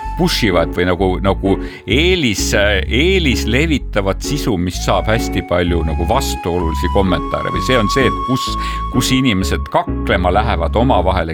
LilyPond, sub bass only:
\new Staff \with { instrumentName = "Sub bass" } { \clef bass \time 4/4 \key fis \minor \tempo 4 = 64 fis,,8 gis,,16 r16 a,,8 fis,,16 r16 cis,16 r16 b,,16 cis,16 cis,4 | fis,,8 fis,,16 r16 a,,8. r16 cis,8 b,,16 r16 cis,8 e,,16 r16 | fis,,8 gis,,16 r16 a,,8 fis,,16 r16 cis,16 r16 b,,16 cis,16 cis,4 | }